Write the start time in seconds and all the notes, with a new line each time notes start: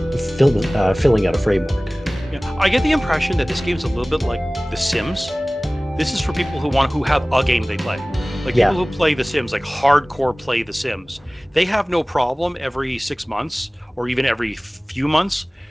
Already playing: E1 E3 D4 F#4 G4 B4
0.12 closed hi-hat
0.27 D4, closed hi-hat
0.47 F#1, closed hi-hat
0.62 G1 E4 B4, snare, closed hi-hat
0.98 F#1 D4 A4, kick, closed hi-hat
1.18 closed hi-hat
1.30 D4 C5
1.34 G1 E4 F#4 G4 B4 D5, kick, closed hi-hat
1.69 G1 B4, kick, closed hi-hat
1.91 closed hi-hat
2.05 B1 D4, snare, closed hi-hat
2.42 E1 A4 G5, closed hi-hat
2.62 B4, closed hi-hat
2.77 F1 F3 E4 G4 A4 B4, kick, closed hi-hat
2.86 C5
2.97 closed hi-hat
3.13 C4, closed hi-hat
3.33 A1, kick, closed hi-hat
3.48 F1 E4, snare, closed hi-hat
3.85 E1 C4, kick, closed hi-hat
4.04 closed hi-hat
4.20 F1 E3 G4 A4 C5 F5, kick, closed hi-hat
4.55 E1 A4, closed hi-hat
4.76 E5, closed hi-hat
4.92 C4, snare, closed hi-hat
5.28 A4 D5, closed hi-hat
5.48 closed hi-hat
5.63 D2 D3 E4 G4 A4 C5 G5, kick, closed hi-hat
5.99 C4, closed hi-hat
6.19 D2, kick, snare, closed hi-hat
6.35 E2 E4, snare, closed hi-hat
6.70 D2 C4, kick, closed hi-hat
6.90 closed hi-hat
7.05 E2 E4 G4 A4 C5, kick, closed hi-hat
7.41 E2 G4, kick, closed hi-hat
7.61 A4, closed hi-hat
7.78 G2 C4 B5, snare, closed hi-hat
7.98 A5, closed hi-hat
8.09 G2 D4
8.13 G1 D3 F#4 A4, kick, crash
8.18 F#3 B3 B4
8.25 D4